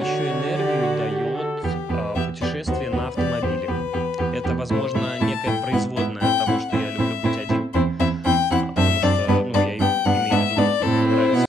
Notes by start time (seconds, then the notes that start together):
0.01 D3 F#4 C#5
0.55 F#4 G4 D5
0.83 F#4
1.10 G4
1.37 A4
1.63 E2 B3 G4
1.89 E2 B3 G4 B4
2.15 E2 B3 G4 E5
2.41 E2 B3 G4 D5
2.67 D#2 B3 F#4 C5
2.92 D#2 B3 F#4 B4
3.17 E2 B3 G4 D5
3.42 E2 B3 G4 C5
3.68 E2 B3 G4 B4
3.93 E2 B3 G4
4.18 E2 B3 G4
4.44 E2 B3 G4
4.70 A2 A3 E4 C5
4.95 A2 A3 E4 E5
5.20 A2 A3 E4 A5
5.46 A2 A3 E4 G5
5.72 G#2 B3 E4 F#5
5.96 G#2 B3 E4 E5
6.21 A2 C4 E4 G5
6.46 A2 C4 E4 F#5
6.71 A2 C4 E4 E5
6.99 A2 C4 E4
7.24 A2 C4 E4
7.49 A2 C4 E4
7.73 E2 C4 E4 C5
8.00 E2 C4 E4 E5
8.25 E2 C4 E4 G5
8.51 E2 C4 E4 F#5
8.76 F#2 C4 D4 E5
9.03 F#2 C4 D4 D5
9.28 G2 B3 D4 B4
9.54 G2 B3 D4 D5
9.80 G2 B3 D4 G5
10.05 G2 B3 D4 F#5
10.30 G#2 B3 D4 E5
10.56 G#2 B3 D4 D5
10.82 A2 C4 E4 A4
11.07 C5
11.33 B2 B3 F#5